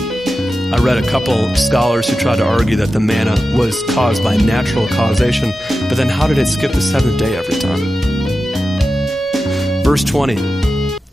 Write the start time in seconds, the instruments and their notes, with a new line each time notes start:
Already playing: tine electric piano F#3 B3 D#4 E4
0.00 closed hi-hat
0.10 lead electric guitar B4
0.24 tine electric piano F#3 B3 D#4 E4, snare, closed hi-hat
0.38 slap bass F#2
0.49 lead electric guitar A#4, closed hi-hat
0.76 slap bass C#2, tine electric piano F#3 B3 D#4 F#4, kick, closed hi-hat
1.02 slap bass G#1, lead electric guitar B4, closed hi-hat
1.29 slap bass F#2, lead electric guitar D#5, closed hi-hat
1.55 slap bass C#2, lead electric guitar C#5, kick, closed hi-hat
1.81 closed hi-hat
2.05 tine electric piano F#3 B3 D#4 E4, snare, closed hi-hat
2.21 slap bass F#2
2.33 snare, closed hi-hat
2.56 slap bass C#2, tine electric piano F#3 B3 D#4 E4, kick, closed hi-hat
2.84 slap bass G#1, closed hi-hat
3.10 slap bass F#2, lead electric guitar A#4, snare, closed hi-hat
3.36 slap bass C#2, kick, closed hi-hat
3.62 closed hi-hat
3.73 lead electric guitar G#4
3.87 tine electric piano F#3 B3 D#4 E4, snare, closed hi-hat
4.00 slap bass F#2
4.11 lead electric guitar B4, closed hi-hat
4.36 slap bass C#2, tine electric piano F#3 B3 D#4 F#4, lead electric guitar A#4, kick, closed hi-hat
4.66 slap bass G#1, snare, closed hi-hat
4.76 lead electric guitar B4
4.87 slap bass F#2, lead electric guitar C#5
4.92 closed hi-hat
5.14 slap bass C#2, lead electric guitar D#5, kick
5.18 closed hi-hat
5.44 closed hi-hat
5.69 tine electric piano F#3 B3 D#4 F#4, snare, closed hi-hat
5.81 slap bass F#2
5.95 closed hi-hat
6.21 slap bass C#2, tine electric piano F#3 B3 D#4 E4, kick, closed hi-hat
6.47 slap bass G#1, closed hi-hat
6.70 slap bass F#2, lead electric guitar A#4, kick, closed hi-hat
6.74 snare
6.95 lead electric guitar G#4
6.99 slap bass C#2, kick, closed hi-hat
7.25 closed hi-hat
7.34 lead electric guitar B4
7.50 tine electric piano F#3 B3 D#4 E4, snare, closed hi-hat
7.63 slap bass F#2
7.74 lead electric guitar A#4, closed hi-hat
8.01 slap bass C#2, tine electric piano F#3 B3 D#4 F#4, kick, closed hi-hat
8.26 slap bass G#1, lead electric guitar B4, closed hi-hat
8.53 slap bass F#2, lead electric guitar D#5, closed hi-hat
8.79 slap bass C#2, lead electric guitar C#5, kick, closed hi-hat
9.07 snare, closed hi-hat
9.33 tine electric piano F#3 B3 D#4 F#4, snare, closed hi-hat
9.45 slap bass F#2
9.59 snare, closed hi-hat
9.83 slap bass C#2, tine electric piano F#3 B3 D#4 E4, kick, closed hi-hat
10.10 slap bass G#1, closed hi-hat
10.36 slap bass F#2, lead electric guitar A#4, closed hi-hat
10.63 slap bass C#2, lead electric guitar G#4, kick, closed hi-hat
10.89 closed hi-hat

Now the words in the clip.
I read a couple scholars who tried to argue that the manna was caused by natural causation, but then how did it skip the seventh day every time? Verse 20.